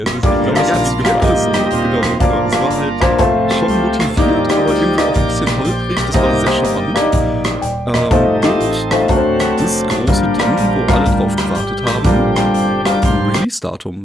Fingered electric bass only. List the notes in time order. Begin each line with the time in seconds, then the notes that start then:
0.06 F#1
0.23 G1
0.73 A#1
1.22 F1
1.72 D#1
2.03 E1
2.21 F1
2.70 G1
3.19 F1
3.68 C#2
4.00 D2
4.17 D#2
4.67 D2
5.16 A#1
5.65 A#1
5.97 B1
6.15 C2
6.64 G1
7.13 A#1
7.62 D#1
7.94 E1
8.11 F1
8.60 A1
9.09 D2
9.59 F1
9.91 F#1
10.08 G1
10.58 A#1
11.06 D2
11.56 G#1
11.88 A1
12.05 A#1
12.54 G1
13.03 F1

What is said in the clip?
Also ich glaube, ja, es ja, hat es ihm wirkte gefallen. so. Genau, genau. Es war halt äh, schon motiviert, aber irgendwie auch ein bisschen holprig. Das war sehr charmant. Ähm, und das große Ding, wo alle drauf gewartet haben, Release-Datum.